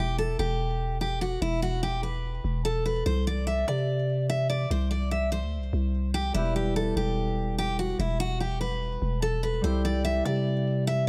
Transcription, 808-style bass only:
0.00 0.37 E1 loud
0.39 1.38 E1 loud
1.42 2.40 E1 loud
2.44 3.04 E1 loud
3.06 3.65 C2 loud
3.68 4.66 C3 loud
4.71 5.45 C2 loud
5.43 5.60 D2 loud
5.58 5.72 C2 loud
5.73 6.32 C2 loud
6.35 6.94 E1 loud
6.97 7.95 E1 loud
7.99 8.98 E1 loud
9.02 9.61 E1 loud
9.64 10.23 C2 loud
10.25 11.08 C3 loud

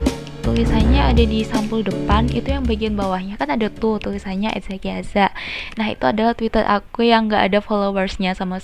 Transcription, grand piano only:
0.00 0.42 D3 medium
0.00 0.43 E3 medium
0.00 0.43 A#3 medium
0.00 0.44 C#4 medium
0.63 0.77 D3 medium
0.63 0.78 E3 medium
0.63 0.78 A#3 medium
0.63 0.79 D4 loud
0.79 1.77 D3 medium
0.79 1.78 F#3 medium
0.79 1.78 A3 medium
0.79 0.88 C4 medium
0.88 1.82 C#4 medium
1.90 3.20 D3 medium
1.90 3.20 F#3 medium
1.90 3.21 A3 medium
1.90 3.21 D4 loud
3.59 3.74 D3 medium
3.59 3.74 F#3 medium
3.59 3.74 A3 medium
3.59 3.75 D4 medium
3.75 3.83 C#3 medium
3.75 4.74 F#3 medium
3.75 4.74 A3 medium
3.75 4.75 C#4 medium
3.82 4.77 D3 medium
4.86 6.16 D3 medium
4.86 6.16 F#3 medium
4.86 6.17 A3 medium
4.86 6.17 E4 loud
6.56 6.70 D3 medium
6.56 6.70 F#3 medium
6.56 6.71 A3 medium
6.56 6.71 C#4 loud

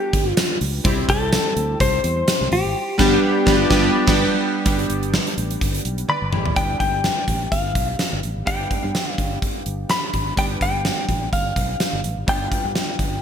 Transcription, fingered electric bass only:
0.13 0.31 G1 medium
0.61 0.79 C#2 medium
0.85 1.03 C2 loud
1.09 1.36 C2 loud
1.56 1.74 D2 medium
1.80 1.98 C2 loud
2.04 2.22 E2 loud
2.41 2.49 C2 medium
2.52 2.62 A1 medium
2.65 2.73 G#1 medium
2.99 3.16 G1 loud
3.47 3.63 G1 loud
3.71 3.87 G1 loud
4.08 4.23 G1 loud
4.66 4.84 G1 loud
4.90 5.18 G1 medium
5.38 5.55 A1 medium
5.61 5.79 G1 medium
5.85 6.03 B1 medium
6.22 6.30 G1 medium
6.33 6.43 A1 medium
6.46 6.54 G#1 medium
6.56 6.74 G1 medium
6.80 7.08 G1 medium
7.28 7.46 A1 medium
7.52 7.75 G1 medium
7.75 7.93 B1 medium
8.13 8.21 G1 medium
8.23 8.33 A1 medium
8.36 8.44 G#1 medium
8.47 8.65 G1 medium
8.84 8.92 G2 medium
9.18 9.36 G1 medium
9.66 9.84 G1 medium
10.14 10.32 G#1 medium
10.37 10.55 G1 medium
10.61 10.89 G1 medium
11.09 11.27 A1 medium
11.33 11.51 G1 medium
11.56 11.74 B1 medium
11.93 12.01 G1 medium
12.04 12.14 A1 medium
12.17 12.25 G#1 medium
12.28 12.46 G1 medium
12.64 12.73 G2 medium
12.99 13.17 G1 medium

